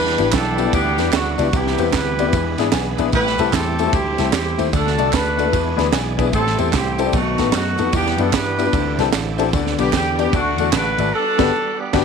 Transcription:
Already playing: slap bass E2, grand piano E3, tonewheel organ E3 G3 B3 D4 E4, horn section D4 G4 B4
0.07 snare
0.18 slap bass A1, grand piano B3 D4 E4 G4 B4, ride, tambourine
0.32 slap bass B1, horn section D4 A4, kick, snare, clap, ride, tambourine
0.58 grand piano B3 D4 E4 G4 B4, ride, tambourine
0.65 grand piano B3 D4 E4 G4 D5
0.73 slap bass D2, horn section B3 D4 G4, kick, ride, tambourine
0.98 slap bass E2, grand piano B3 D4 E4 G4 B4, snare, ride, tambourine
1.12 slap bass D2, horn section B3 D4 F#4, snare, clap, ride, tambourine
1.38 slap bass C#2, grand piano B3 D4 E4 G4 D5, ride, tambourine
1.52 slap bass C2, tonewheel organ C3 E3 G3 B3 G4, grand piano C3, horn section B3 E4 G4, kick, ride, tambourine
1.67 snare
1.78 slap bass E2, grand piano B3 C4 E4 G4 B4, ride, tambourine
1.93 slap bass D2, horn section E4 G4 B4, kick, snare, clap, ride, tambourine
2.19 grand piano B3 C4 E4 G4 D5, ride, tambourine
2.26 grand piano B3 C4 E4 G4 B4
2.32 slap bass E2, tonewheel organ E3 G#3 B3 D4 B4, grand piano E3, kick, ride, tambourine
2.58 slap bass G#2, grand piano B3 D4 E4 G#4 B4, snare, ride, tambourine
2.72 slap bass B1, grand piano G#5, snare, clap, ride, tambourine
2.98 slap bass A#1, grand piano B3 D4 E4 G#4 B4 E5, ride, tambourine
3.12 slap bass A1, grand piano A2, tonewheel organ E3 G3 A3 C4 G4, horn section E4 G4 B4, kick, ride, tambourine
3.27 snare
3.38 slap bass C2, grand piano A3 C4 E4 G4 A4, ride, tambourine
3.53 slap bass E2, horn section C4 E4 A4, kick, snare, clap, ride, tambourine
3.79 grand piano A3 C4 E4 G4 A4, ride, tambourine
3.86 grand piano A3 C4 E4 G4 A4
3.93 slap bass D2, horn section C4 E4 G4, kick, ride, tambourine
4.18 slap bass C2, grand piano A3 C4 E4 G4 A4, snare, ride, tambourine
4.33 slap bass E2, horn section C4 E4 G4, snare, clap, ride, tambourine
4.57 slap bass D#2, grand piano A3 C4 E4 G4 C5, ride, tambourine
4.73 slap bass D2, grand piano D3, tonewheel organ A3 D4 E4, horn section D4 F#4 A4, kick, ride, tambourine
4.78 tonewheel organ F#4
4.87 snare
4.98 slap bass C2, grand piano A3 D4 F#4 A4 D5, ride, tambourine
5.13 slap bass D2, horn section D4 F#4 B4, kick, snare, clap, ride, tambourine
5.37 grand piano A3 D4 F#4 A4 D5, ride, tambourine
5.45 grand piano A3 D4 F#4 A4 B4
5.52 slap bass E2, grand piano E3, tonewheel organ E3 G#3 B3 D4 G#4, kick, ride, tambourine
5.77 slap bass D2, grand piano B3 D4 E4 G#4 B4 B5, snare, ride, tambourine
5.92 slap bass B1, tonewheel organ D5, grand piano G#5, snare, clap, ride, tambourine
6.17 grand piano B3 D4 E4 G#4 B4 E5, kick, ride, tambourine
6.32 slap bass A1, grand piano A2, tonewheel organ E3 G3 A3 C4 G4, horn section C4 E4 A4, kick, ride, tambourine
6.47 snare
6.58 slap bass E2, grand piano C4 E4 G4 A4 C5, ride, tambourine
6.73 slap bass C2, horn section C4 E4 G4, kick, snare, clap, ride, tambourine
6.98 grand piano C4 E4 G4 A4 C5, ride, tambourine
7.05 grand piano C4 E4 G4 A4 D5
7.13 slap bass B1, grand piano B2, tonewheel organ D#3 F#3 A3 B3 F4, horn section A3 D#4 F#4, kick, ride, tambourine
7.19 tonewheel organ F#4
7.38 slap bass A1, grand piano B3 D#4 F#4 A4 B4, snare, ride, tambourine
7.52 slap bass F#2, horn section A3 D#4 F#4, snare, clap, ride, tambourine
7.78 slap bass F2, grand piano B3 D#4 F#4 A4 B4, ride, tambourine
7.92 slap bass E2, tonewheel organ E3 G3 B3 D4 F#4, grand piano E3, horn section B3 D4 G4, kick, ride, tambourine
7.97 tonewheel organ G4
8.06 snare
8.18 slap bass F#2, grand piano B3 D4 E4 G4 B4, horn section A4, ride, tambourine
8.33 slap bass G2, horn section D4 G4 B4, kick, snare, clap, ride, tambourine
8.58 grand piano B3 D4 E4 G4 B4, ride, tambourine
8.66 grand piano B3 D4 E4 G4 B4
8.72 slap bass D2, grand piano D3, tonewheel organ E3 A3 C4 D4 G4, kick, ride, tambourine
8.98 slap bass C2, grand piano C4 D4 E4 G4 A4, snare, ride, tambourine
9.12 slap bass A1, snare, clap, ride, tambourine
9.38 grand piano C4 D4 E4 G4 A4, ride, tambourine
9.51 slap bass D2, grand piano D3, tonewheel organ B3 D4 G4, kick, ride, tambourine
9.67 snare
9.78 slap bass B1, grand piano B3 D4 G4 B4 D5, horn section G4, ride, tambourine
9.93 slap bass E2, horn section G4, kick, snare, clap, ride, tambourine
10.18 grand piano B3 D4 G4 B4 D5, horn section G4, ride, tambourine
10.25 grand piano B3 D4 G4 B4 D5
10.33 slap bass D2, grand piano D3, horn section A3 D4 F#4, tonewheel organ A3 D4 E4, kick, ride, tambourine
10.39 tonewheel organ F#4
10.58 slap bass E2, grand piano A3 D4 F#4 A4 D5, ride, tambourine
10.72 slap bass A1, horn section D4 F#4 B4, snare, clap, ride, tambourine
10.98 slap bass G#1, grand piano A3 D4 F#4 A4 D5, ride, tambourine
11.14 tonewheel organ G3 B3 D4 B4 F#5, horn section D4 F#4 A4
11.38 slap bass G1, grand piano B3 D4 F#4 G4 B4, kick, snare, crash
11.80 horn section B3 D4 G4
11.93 slap bass G1, grand piano B3 D4 F#4 G4 B4, kick, snare, crash

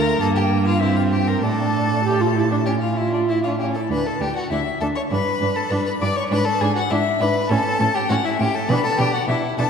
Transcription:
Already playing: cello D2, viola A3, violin A#4 A#5
0.20 cello G2, viola A#3, violin A4 A5
0.35 violin G4 G5
0.66 violin F4 F5
0.80 viola C4, violin E4 E5
0.96 violin F4 F5
1.12 violin G4 G5
1.28 violin A#4 A#5
1.42 cello A2, viola D4, violin A4 A5
2.05 viola G4
2.21 viola F4
2.35 viola E4
2.51 viola D4
2.65 viola C#4, violin G4 G5
2.81 violin F4 F5
2.96 violin E4 E5, viola F4
3.13 violin D4 D5
3.28 violin E4 E5, viola E4
3.44 viola D4, violin F4 F5
3.59 viola C#4, violin G4 G5
3.74 viola E4, violin A4 A5
3.90 cello D2, viola D4, violin B4 B5
4.05 violin A4 A5
4.20 cello D2, viola D4, violin G4 G5
4.35 violin F#4 F#5
4.50 cello D2, viola D4, violin E4 E5
4.81 cello D2, viola D4, violin A4 A5
4.95 violin C#5 C#6
5.10 cello G2, viola D4, violin B4 B5
5.41 cello G2, viola D4
5.56 violin A4 A5
5.70 cello G2, viola D4, violin B4 B5
5.86 violin B4 B5
6.01 cello G2, viola D4, violin D5 D6
6.16 violin C#5 C#6
6.30 cello G#2, viola D4, violin B4 B5
6.45 violin A4 A5
6.61 cello G#2, viola D4, violin G#4 G#5
6.75 violin F#4 F#5
6.90 cello G#2, viola D4, violin E4 E5
7.20 cello G#2, viola D4, violin B4 B5
7.49 cello A2, viola C#4, violin A4 A5
7.80 cello A2, viola C#4
7.94 violin G4 G5
8.09 cello A2, viola C#4, violin F#4 F#5
8.24 violin E4 E5
8.39 cello A2, viola C#4, violin G4 G5
8.54 violin A4 A5
8.69 cello B2, viola D4, violin B4 B5
8.84 violin A4 A5
8.98 cello B2, viola D4, violin G4 G5
9.14 violin F#4 F#5
9.28 cello B2, viola D4, violin E4 E5
9.58 cello B2, viola D4, violin A4 A5

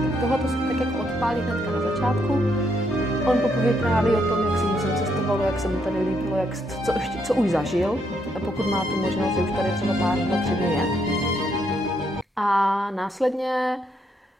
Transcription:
Already playing: viola section G3 D#4, clarinet D#4
0.10 double bass section D#2, cello section D#2, viola section G3 D#4, clarinet D4, violin section C5 G5
0.27 viola section G3 D#4, violin section C5
0.41 double bass section D#2, cello section D#2, clarinet C4, violin section G5
0.58 viola section G3 D#4, violin section C5
0.73 double bass section D#2, cello section D#2
0.89 viola section G3 D#4, violin section C5
1.04 double bass section F1, cello section F2, clarinet C5, violin section F5
1.20 viola section G#3 D#4, violin section C5
1.35 double bass section F1, cello section F2, violin section D#5
1.50 viola section G#3 D#4, clarinet A#4, violin section C5
1.66 double bass section F1, cello section F2, clarinet G#4, violin section D5
1.81 viola section G#3 D#4, violin section C5
1.97 double bass section G#1, cello section G#2, viola section C4 F4, clarinet G4, violin section C5
2.13 viola section C4 F4, violin section C5
2.28 double bass section G#1, cello section G#2, clarinet F4
2.43 viola section C4 F4, violin section C5
2.59 double bass section G#1, cello section G#2, violin section F5
2.74 viola section C4 F4, violin section C5
2.89 double bass section C2, cello section C3, viola section G3 D#4, clarinet G4, violin section D#5
3.04 viola section C4 G4, violin section C5
3.20 double bass section C2, cello section C3, viola section G3 D#4, clarinet D5, violin section D#5
3.35 viola section C4 G4, violin section C5
3.50 double bass section C2, cello section C3, viola section G3 D#4, clarinet C5, violin section D#5
3.67 viola section C4 G4, violin section C5
3.82 double bass section F1, cello section F2, viola section F3 D4, clarinet A#4, violin section D5 F5
3.97 viola section G#3 F4, clarinet G#4, violin section D5
4.13 double bass section F1, cello section F2, viola section F3 D4, violin section F5
4.28 viola section G#3 F4, violin section D5
4.45 double bass section F1, cello section F2, viola section F3 D4, violin section F5 G#5
4.61 viola section G#3 F4, violin section D5
4.76 double bass section F#1, cello section F#2, viola section C4 D4, clarinet A4, violin section D5 F#5
5.07 double bass section G1, cello section G2, viola section C4 G4, clarinet G4, violin section D#5
5.38 double bass section B1, cello section B2, clarinet D4, viola section D4 G4, violin section D5 F5
5.71 double bass section C2, cello section C3, timpani C3, viola section C4 G4, clarinet D#4, violin section C5 D#5
6.04 viola section C4
6.21 viola section A#3
6.38 viola section C4
6.54 viola section D4
6.69 double bass section C2, cello section C2, viola section G3 C4, french horn section G3 D#4, violin section D#4 C5 G5
6.84 cello section C2, double bass section C2, viola section G3 C4, violin section D#4 C5
7.00 double bass section C2, cello section C2, viola section G3 C4, violin section D#4 C5
7.16 cello section C2, double bass section C2, viola section G3 C4, violin section D#4 C5 F5
7.32 double bass section C2, cello section C2, viola section G3 C4, violin section D#4 C5 D#5
7.47 double bass section C2, cello section C2, viola section G3 C4, violin section D#4 C5
7.63 double bass section D#2, cello section D#2, viola section G3 C4, violin section D#4 C5 D5
7.78 double bass section D#2, cello section D#2, viola section G3 C4, violin section D#4 C5
7.94 double bass section D#2, cello section D#2, viola section G3 C4, violin section D#4 C5
8.10 cello section D#2, double bass section D#2, viola section G3 C4, violin section D#4 C5
8.25 double bass section D#2, cello section D#2, viola section G3 C4, violin section D#4 C5
8.41 cello section D#2, double bass section D#2, viola section G3 C4, violin section D#4 C5
8.56 double bass section F1, cello section F2, viola section G#3 C4, french horn section G#3 D#4, violin section D#4 C5 C6
8.72 double bass section F1, cello section F2, viola section G#3 C4, violin section D#4 C5
8.88 double bass section F1, cello section F2, viola section G#3 C4, violin section D#4 C5
9.04 double bass section F1, cello section F2, viola section G#3 C4, violin section D#4 C5 A#5
9.19 double bass section F1, cello section F2, viola section G#3 C4, violin section D#4 C5 G#5
9.35 double bass section F1, cello section F2, viola section G#3 C4, violin section D#4 C5
9.50 double bass section G#1, cello section G#2, viola section G#3 C4, french horn section C4, violin section F4 C5 G5
9.66 double bass section G#1, cello section G#2, viola section G#3 C4, violin section F4 C5
9.81 double bass section G#1, cello section G#2, viola section G#3 C4, violin section F4 C5 F5
9.96 double bass section G#1, cello section G#2, viola section G#3 C4, violin section F4 C5
10.13 double bass section G#1, cello section G#2, viola section G#3 C4, violin section F4 C5
10.28 double bass section G#1, cello section G#2, viola section G#3 C4, violin section F4 C5 G5
10.43 double bass section F1, cello section F2, french horn section G#3 D4, viola section G#3 D4, violin section F4 A#4 G#5
10.59 double bass section F1, cello section F2, viola section G#3 D4, violin section F4 A#4 A#5
10.75 double bass section F1, cello section F2, viola section G#3 D4, violin section F4 A#4
10.90 double bass section F1, cello section F2, viola section G#3 D4, violin section F4 A#4
11.05 double bass section F1, cello section F2, viola section G#3 D4, violin section F4 A#4 C6
11.21 double bass section F1, cello section F2, viola section G#3 D4, violin section F4 A#4
11.36 double bass section G1, cello section G2, french horn section G3 D#4, viola section G3 D#4, violin section D#4 A#4 A#5
11.52 double bass section G1, cello section G2, viola section G3 D#4, violin section D#4 A#4 G#5
11.68 double bass section G1, cello section G2, viola section G3 D#4, violin section D#4 A#4
11.83 double bass section G1, cello section G2, viola section G3 D#4, violin section D#4 A#4
11.99 double bass section G1, cello section G2, viola section G3 D#4, violin section D#4 A#4 G5
12.14 double bass section G1, cello section G2, viola section G3 D#4, violin section D#4 A#4

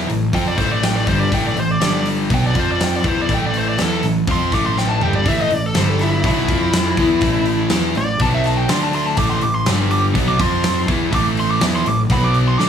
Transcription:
0.08 fingered electric bass A1, overdriven electric guitar A2 E3, open hi-hat
0.33 fingered electric bass F2, overdriven electric guitar F3 C4 F4, lead electric guitar G5, kick, open hi-hat
0.48 lead electric guitar D5
0.58 fingered electric bass A1, overdriven electric guitar A2 E3 A3, lead electric guitar C5, kick, snare, open hi-hat
0.72 lead electric guitar D5
0.83 lead electric guitar G5, snare, open hi-hat
0.96 lead electric guitar D5
1.07 fingered electric bass G1, overdriven electric guitar G2 D3 G3, lead electric guitar C5, kick, open hi-hat
1.20 lead electric guitar D5
1.31 fingered electric bass A1, overdriven electric guitar A2 E3 A3, lead electric guitar G5, kick, open hi-hat
1.47 lead electric guitar D5
1.56 fingered electric bass A1, overdriven electric guitar A2 E3, lead electric guitar C5, open hi-hat
1.71 lead electric guitar D5
1.81 fingered electric bass G1, overdriven electric guitar G2 D3 G3, lead electric guitar D5, snare, open hi-hat
2.05 open hi-hat
2.30 fingered electric bass B1, overdriven electric guitar B2 F#3 B3, lead electric guitar G5, kick, open hi-hat
2.46 lead electric guitar D5
2.55 fingered electric bass F2, overdriven electric guitar F3 C4 F4, kick, open hi-hat
2.59 lead electric guitar C5
2.71 lead electric guitar D5
2.80 lead electric guitar G5, snare, open hi-hat
2.96 lead electric guitar D5
3.04 fingered electric bass E2, overdriven electric guitar E3 B3 E4, kick, open hi-hat
3.09 lead electric guitar C5
3.22 lead electric guitar D5
3.29 fingered electric bass A1, overdriven electric guitar A2 E3 A3, kick, open hi-hat
3.34 lead electric guitar G5
3.46 lead electric guitar D5
3.54 open hi-hat
3.58 lead electric guitar C5
3.69 lead electric guitar D5
3.78 fingered electric bass E2, overdriven electric guitar E3 B3 E4, lead electric guitar A4, snare, open hi-hat
4.02 fingered electric bass A1, overdriven electric guitar A2 E3, snare, open hi-hat
4.27 fingered electric bass F2, overdriven electric guitar F3 C4 F4, kick, open hi-hat
4.31 lead electric guitar C6
4.52 fingered electric bass A1, overdriven electric guitar A2 E3 A3, lead electric guitar D6, kick, snare, open hi-hat
4.66 lead electric guitar C6
4.78 lead electric guitar G5, snare
4.89 lead electric guitar A5
5.01 fingered electric bass G1, overdriven electric guitar G2 D3 G3, lead electric guitar G5, mid tom
5.13 lead electric guitar D5, floor tom
5.26 fingered electric bass A1, overdriven electric guitar A2 E3 A3, lead electric guitar E5, kick, open hi-hat
5.41 lead electric guitar D#5
5.50 fingered electric bass A1, overdriven electric guitar A2 E3, lead electric guitar D5, open hi-hat
5.66 lead electric guitar A4
5.74 fingered electric bass G1, overdriven electric guitar G2 D3 G3, snare, open hi-hat
5.78 lead electric guitar C5
5.89 lead electric guitar A4
5.99 lead electric guitar E4, snare, open hi-hat
6.24 fingered electric bass B1, overdriven electric guitar B2 F#3 B3, lead electric guitar E4, kick, open hi-hat
6.48 fingered electric bass F2, overdriven electric guitar F3 C4 F4, kick, open hi-hat
6.73 snare, open hi-hat
6.97 fingered electric bass E2, overdriven electric guitar E3 B3 E4, kick, open hi-hat
7.21 fingered electric bass A1, overdriven electric guitar A2 E3 A3, kick, open hi-hat
7.45 open hi-hat
7.69 fingered electric bass E2, overdriven electric guitar E3 B3 E4, snare, open hi-hat
7.95 fingered electric bass A1, overdriven electric guitar A2 E3, lead electric guitar D5, open hi-hat
8.19 fingered electric bass B1, overdriven electric guitar B2 F#3 B3, lead electric guitar A5, kick, open hi-hat
8.34 lead electric guitar E5
8.44 lead electric guitar A5, snare, open hi-hat
8.57 lead electric guitar G5
8.68 fingered electric bass D2, overdriven electric guitar D3 A3 D4, lead electric guitar C6, snare, open hi-hat
8.83 lead electric guitar A5
8.93 lead electric guitar C6, open hi-hat
9.06 lead electric guitar A5
9.17 fingered electric bass A1, overdriven electric guitar A2 E3 A3, lead electric guitar D6, kick, open hi-hat
9.30 lead electric guitar C6
9.41 fingered electric bass A1, overdriven electric guitar A2 E3, lead electric guitar D6, open hi-hat
9.55 lead electric guitar C6
9.66 fingered electric bass G1, overdriven electric guitar G2 D3 G3, snare, open hi-hat
9.90 lead electric guitar D6, open hi-hat
10.15 fingered electric bass B1, overdriven electric guitar B2 F#3 B3, kick, open hi-hat
10.28 lead electric guitar D6
10.39 fingered electric bass F2, overdriven electric guitar F3 C4 F4, lead electric guitar C6, kick, open hi-hat
10.63 snare, open hi-hat
10.88 fingered electric bass E2, overdriven electric guitar E3 B3 E4, kick, open hi-hat
11.12 fingered electric bass A1, overdriven electric guitar A2 E3 A3, lead electric guitar D6, kick, open hi-hat
11.37 lead electric guitar C6, open hi-hat
11.51 lead electric guitar D6
11.61 fingered electric bass E2, overdriven electric guitar E3 B3 E4, snare, open hi-hat
11.76 lead electric guitar C6
11.85 fingered electric bass A1, overdriven electric guitar A2 E3, lead electric guitar D6, open hi-hat
12.09 fingered electric bass B1, overdriven electric guitar B2 F#3 B3, lead electric guitar B5, kick, open hi-hat
12.24 lead electric guitar D6
12.34 open hi-hat
12.48 lead electric guitar C6
12.58 fingered electric bass D2, overdriven electric guitar D3 A3 D4, lead electric guitar D6, snare

